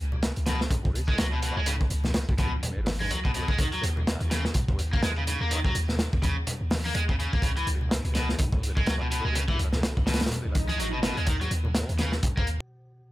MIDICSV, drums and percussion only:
0, 0, Header, 1, 2, 480
1, 0, Start_track
1, 0, Tempo, 480000
1, 1671, Time_signature, 4, 2, 24, 8
1, 12606, End_track
2, 0, Start_track
2, 0, Title_t, "Drums"
2, 120, Note_on_c, 9, 64, 76
2, 220, Note_off_c, 9, 64, 0
2, 226, Note_on_c, 9, 42, 86
2, 228, Note_on_c, 9, 38, 111
2, 326, Note_off_c, 9, 42, 0
2, 328, Note_off_c, 9, 38, 0
2, 362, Note_on_c, 9, 42, 44
2, 462, Note_off_c, 9, 42, 0
2, 463, Note_on_c, 9, 42, 61
2, 464, Note_on_c, 9, 38, 49
2, 467, Note_on_c, 9, 63, 96
2, 563, Note_off_c, 9, 42, 0
2, 564, Note_off_c, 9, 38, 0
2, 567, Note_off_c, 9, 63, 0
2, 610, Note_on_c, 9, 38, 54
2, 705, Note_on_c, 9, 36, 110
2, 705, Note_on_c, 9, 64, 97
2, 706, Note_on_c, 9, 42, 86
2, 710, Note_off_c, 9, 38, 0
2, 805, Note_off_c, 9, 36, 0
2, 805, Note_off_c, 9, 64, 0
2, 806, Note_off_c, 9, 42, 0
2, 850, Note_on_c, 9, 36, 96
2, 950, Note_off_c, 9, 36, 0
2, 953, Note_on_c, 9, 42, 62
2, 1053, Note_off_c, 9, 42, 0
2, 1079, Note_on_c, 9, 36, 87
2, 1179, Note_off_c, 9, 36, 0
2, 1181, Note_on_c, 9, 42, 94
2, 1185, Note_on_c, 9, 38, 119
2, 1281, Note_off_c, 9, 42, 0
2, 1285, Note_off_c, 9, 38, 0
2, 1424, Note_on_c, 9, 42, 72
2, 1524, Note_off_c, 9, 42, 0
2, 1661, Note_on_c, 9, 42, 91
2, 1761, Note_off_c, 9, 42, 0
2, 1808, Note_on_c, 9, 36, 100
2, 1903, Note_on_c, 9, 42, 67
2, 1908, Note_off_c, 9, 36, 0
2, 2003, Note_off_c, 9, 42, 0
2, 2037, Note_on_c, 9, 64, 77
2, 2045, Note_on_c, 9, 38, 47
2, 2047, Note_on_c, 9, 63, 83
2, 2137, Note_off_c, 9, 64, 0
2, 2140, Note_on_c, 9, 42, 77
2, 2144, Note_off_c, 9, 38, 0
2, 2144, Note_on_c, 9, 38, 117
2, 2147, Note_off_c, 9, 63, 0
2, 2240, Note_off_c, 9, 42, 0
2, 2244, Note_off_c, 9, 38, 0
2, 2288, Note_on_c, 9, 36, 93
2, 2380, Note_on_c, 9, 42, 62
2, 2386, Note_off_c, 9, 36, 0
2, 2386, Note_on_c, 9, 36, 95
2, 2386, Note_on_c, 9, 63, 91
2, 2480, Note_off_c, 9, 42, 0
2, 2486, Note_off_c, 9, 36, 0
2, 2486, Note_off_c, 9, 63, 0
2, 2628, Note_on_c, 9, 42, 86
2, 2632, Note_on_c, 9, 64, 85
2, 2728, Note_off_c, 9, 42, 0
2, 2732, Note_off_c, 9, 64, 0
2, 2861, Note_on_c, 9, 46, 77
2, 2868, Note_on_c, 9, 38, 112
2, 2870, Note_on_c, 9, 63, 99
2, 2961, Note_off_c, 9, 46, 0
2, 2968, Note_off_c, 9, 38, 0
2, 2970, Note_off_c, 9, 63, 0
2, 3004, Note_on_c, 9, 63, 85
2, 3104, Note_off_c, 9, 63, 0
2, 3106, Note_on_c, 9, 42, 85
2, 3206, Note_off_c, 9, 42, 0
2, 3249, Note_on_c, 9, 36, 84
2, 3343, Note_on_c, 9, 42, 61
2, 3349, Note_off_c, 9, 36, 0
2, 3443, Note_off_c, 9, 42, 0
2, 3484, Note_on_c, 9, 36, 96
2, 3584, Note_off_c, 9, 36, 0
2, 3584, Note_on_c, 9, 42, 89
2, 3587, Note_on_c, 9, 36, 116
2, 3684, Note_off_c, 9, 42, 0
2, 3687, Note_off_c, 9, 36, 0
2, 3723, Note_on_c, 9, 42, 45
2, 3823, Note_off_c, 9, 42, 0
2, 3835, Note_on_c, 9, 42, 72
2, 3935, Note_off_c, 9, 42, 0
2, 3970, Note_on_c, 9, 64, 79
2, 4070, Note_off_c, 9, 64, 0
2, 4073, Note_on_c, 9, 38, 115
2, 4074, Note_on_c, 9, 42, 78
2, 4173, Note_off_c, 9, 38, 0
2, 4174, Note_off_c, 9, 42, 0
2, 4205, Note_on_c, 9, 42, 43
2, 4305, Note_off_c, 9, 42, 0
2, 4310, Note_on_c, 9, 42, 67
2, 4311, Note_on_c, 9, 63, 82
2, 4312, Note_on_c, 9, 38, 51
2, 4410, Note_off_c, 9, 42, 0
2, 4411, Note_off_c, 9, 63, 0
2, 4412, Note_off_c, 9, 38, 0
2, 4449, Note_on_c, 9, 38, 53
2, 4542, Note_on_c, 9, 42, 79
2, 4544, Note_on_c, 9, 64, 87
2, 4549, Note_off_c, 9, 38, 0
2, 4549, Note_on_c, 9, 36, 107
2, 4642, Note_off_c, 9, 42, 0
2, 4644, Note_off_c, 9, 64, 0
2, 4649, Note_off_c, 9, 36, 0
2, 4685, Note_on_c, 9, 36, 93
2, 4785, Note_off_c, 9, 36, 0
2, 4788, Note_on_c, 9, 42, 73
2, 4887, Note_off_c, 9, 42, 0
2, 4935, Note_on_c, 9, 36, 103
2, 5026, Note_on_c, 9, 38, 115
2, 5031, Note_on_c, 9, 42, 91
2, 5035, Note_off_c, 9, 36, 0
2, 5126, Note_off_c, 9, 38, 0
2, 5131, Note_off_c, 9, 42, 0
2, 5272, Note_on_c, 9, 42, 70
2, 5372, Note_off_c, 9, 42, 0
2, 5509, Note_on_c, 9, 42, 85
2, 5609, Note_off_c, 9, 42, 0
2, 5646, Note_on_c, 9, 36, 87
2, 5746, Note_off_c, 9, 36, 0
2, 5750, Note_on_c, 9, 42, 69
2, 5850, Note_off_c, 9, 42, 0
2, 5883, Note_on_c, 9, 64, 67
2, 5890, Note_on_c, 9, 38, 48
2, 5983, Note_off_c, 9, 64, 0
2, 5988, Note_off_c, 9, 38, 0
2, 5988, Note_on_c, 9, 38, 100
2, 5991, Note_on_c, 9, 42, 74
2, 6088, Note_off_c, 9, 38, 0
2, 6091, Note_off_c, 9, 42, 0
2, 6131, Note_on_c, 9, 36, 95
2, 6224, Note_off_c, 9, 36, 0
2, 6224, Note_on_c, 9, 36, 93
2, 6231, Note_on_c, 9, 63, 81
2, 6235, Note_on_c, 9, 42, 64
2, 6324, Note_off_c, 9, 36, 0
2, 6331, Note_off_c, 9, 63, 0
2, 6335, Note_off_c, 9, 42, 0
2, 6469, Note_on_c, 9, 42, 92
2, 6472, Note_on_c, 9, 64, 89
2, 6569, Note_off_c, 9, 42, 0
2, 6572, Note_off_c, 9, 64, 0
2, 6706, Note_on_c, 9, 63, 96
2, 6711, Note_on_c, 9, 38, 119
2, 6713, Note_on_c, 9, 46, 83
2, 6806, Note_off_c, 9, 63, 0
2, 6811, Note_off_c, 9, 38, 0
2, 6813, Note_off_c, 9, 46, 0
2, 6853, Note_on_c, 9, 63, 80
2, 6947, Note_on_c, 9, 42, 91
2, 6953, Note_off_c, 9, 63, 0
2, 7047, Note_off_c, 9, 42, 0
2, 7090, Note_on_c, 9, 36, 91
2, 7190, Note_off_c, 9, 36, 0
2, 7196, Note_on_c, 9, 42, 63
2, 7296, Note_off_c, 9, 42, 0
2, 7332, Note_on_c, 9, 36, 101
2, 7422, Note_off_c, 9, 36, 0
2, 7422, Note_on_c, 9, 36, 123
2, 7431, Note_on_c, 9, 42, 96
2, 7522, Note_off_c, 9, 36, 0
2, 7531, Note_off_c, 9, 42, 0
2, 7565, Note_on_c, 9, 42, 44
2, 7665, Note_off_c, 9, 42, 0
2, 7670, Note_on_c, 9, 42, 62
2, 7770, Note_off_c, 9, 42, 0
2, 7810, Note_on_c, 9, 64, 71
2, 7910, Note_off_c, 9, 64, 0
2, 7912, Note_on_c, 9, 38, 110
2, 7915, Note_on_c, 9, 42, 84
2, 8012, Note_off_c, 9, 38, 0
2, 8015, Note_off_c, 9, 42, 0
2, 8048, Note_on_c, 9, 42, 46
2, 8148, Note_off_c, 9, 42, 0
2, 8148, Note_on_c, 9, 42, 61
2, 8150, Note_on_c, 9, 63, 79
2, 8151, Note_on_c, 9, 38, 45
2, 8248, Note_off_c, 9, 42, 0
2, 8250, Note_off_c, 9, 63, 0
2, 8251, Note_off_c, 9, 38, 0
2, 8292, Note_on_c, 9, 38, 47
2, 8384, Note_on_c, 9, 64, 88
2, 8387, Note_on_c, 9, 42, 82
2, 8392, Note_off_c, 9, 38, 0
2, 8396, Note_on_c, 9, 36, 115
2, 8484, Note_off_c, 9, 64, 0
2, 8487, Note_off_c, 9, 42, 0
2, 8496, Note_off_c, 9, 36, 0
2, 8525, Note_on_c, 9, 36, 100
2, 8625, Note_off_c, 9, 36, 0
2, 8634, Note_on_c, 9, 42, 65
2, 8734, Note_off_c, 9, 42, 0
2, 8768, Note_on_c, 9, 36, 94
2, 8864, Note_on_c, 9, 42, 83
2, 8868, Note_off_c, 9, 36, 0
2, 8873, Note_on_c, 9, 38, 117
2, 8964, Note_off_c, 9, 42, 0
2, 8973, Note_off_c, 9, 38, 0
2, 9116, Note_on_c, 9, 42, 66
2, 9216, Note_off_c, 9, 42, 0
2, 9353, Note_on_c, 9, 42, 89
2, 9453, Note_off_c, 9, 42, 0
2, 9483, Note_on_c, 9, 36, 89
2, 9583, Note_off_c, 9, 36, 0
2, 9593, Note_on_c, 9, 42, 72
2, 9693, Note_off_c, 9, 42, 0
2, 9726, Note_on_c, 9, 38, 46
2, 9727, Note_on_c, 9, 64, 75
2, 9826, Note_off_c, 9, 38, 0
2, 9827, Note_off_c, 9, 64, 0
2, 9832, Note_on_c, 9, 38, 116
2, 9834, Note_on_c, 9, 42, 86
2, 9932, Note_off_c, 9, 38, 0
2, 9934, Note_off_c, 9, 42, 0
2, 9971, Note_on_c, 9, 36, 99
2, 10066, Note_on_c, 9, 38, 79
2, 10070, Note_on_c, 9, 63, 88
2, 10071, Note_off_c, 9, 36, 0
2, 10073, Note_on_c, 9, 42, 68
2, 10135, Note_off_c, 9, 42, 0
2, 10135, Note_on_c, 9, 42, 70
2, 10141, Note_off_c, 9, 38, 0
2, 10141, Note_on_c, 9, 38, 86
2, 10170, Note_off_c, 9, 63, 0
2, 10198, Note_off_c, 9, 42, 0
2, 10198, Note_on_c, 9, 42, 65
2, 10211, Note_off_c, 9, 38, 0
2, 10211, Note_on_c, 9, 38, 78
2, 10262, Note_off_c, 9, 42, 0
2, 10262, Note_on_c, 9, 42, 59
2, 10265, Note_off_c, 9, 38, 0
2, 10265, Note_on_c, 9, 38, 89
2, 10312, Note_on_c, 9, 64, 101
2, 10316, Note_off_c, 9, 42, 0
2, 10316, Note_on_c, 9, 42, 83
2, 10365, Note_off_c, 9, 38, 0
2, 10412, Note_off_c, 9, 64, 0
2, 10416, Note_off_c, 9, 42, 0
2, 10548, Note_on_c, 9, 63, 90
2, 10550, Note_on_c, 9, 42, 83
2, 10553, Note_on_c, 9, 36, 102
2, 10648, Note_off_c, 9, 63, 0
2, 10650, Note_off_c, 9, 42, 0
2, 10653, Note_off_c, 9, 36, 0
2, 10682, Note_on_c, 9, 63, 84
2, 10692, Note_on_c, 9, 42, 43
2, 10782, Note_off_c, 9, 63, 0
2, 10792, Note_off_c, 9, 42, 0
2, 10797, Note_on_c, 9, 42, 64
2, 10897, Note_off_c, 9, 42, 0
2, 11029, Note_on_c, 9, 38, 107
2, 11030, Note_on_c, 9, 42, 80
2, 11129, Note_off_c, 9, 38, 0
2, 11130, Note_off_c, 9, 42, 0
2, 11172, Note_on_c, 9, 42, 39
2, 11266, Note_off_c, 9, 42, 0
2, 11266, Note_on_c, 9, 42, 96
2, 11274, Note_on_c, 9, 36, 105
2, 11365, Note_off_c, 9, 42, 0
2, 11374, Note_off_c, 9, 36, 0
2, 11412, Note_on_c, 9, 42, 40
2, 11510, Note_off_c, 9, 42, 0
2, 11510, Note_on_c, 9, 42, 69
2, 11610, Note_off_c, 9, 42, 0
2, 11647, Note_on_c, 9, 64, 77
2, 11746, Note_on_c, 9, 38, 118
2, 11747, Note_off_c, 9, 64, 0
2, 11750, Note_on_c, 9, 42, 90
2, 11846, Note_off_c, 9, 38, 0
2, 11850, Note_off_c, 9, 42, 0
2, 11892, Note_on_c, 9, 42, 43
2, 11984, Note_off_c, 9, 42, 0
2, 11984, Note_on_c, 9, 42, 62
2, 11989, Note_on_c, 9, 63, 90
2, 11990, Note_on_c, 9, 38, 47
2, 12084, Note_off_c, 9, 42, 0
2, 12089, Note_off_c, 9, 63, 0
2, 12090, Note_off_c, 9, 38, 0
2, 12122, Note_on_c, 9, 38, 47
2, 12222, Note_off_c, 9, 38, 0
2, 12229, Note_on_c, 9, 42, 88
2, 12231, Note_on_c, 9, 36, 106
2, 12231, Note_on_c, 9, 64, 98
2, 12329, Note_off_c, 9, 42, 0
2, 12331, Note_off_c, 9, 36, 0
2, 12331, Note_off_c, 9, 64, 0
2, 12375, Note_on_c, 9, 36, 97
2, 12470, Note_on_c, 9, 42, 68
2, 12475, Note_off_c, 9, 36, 0
2, 12570, Note_off_c, 9, 42, 0
2, 12606, End_track
0, 0, End_of_file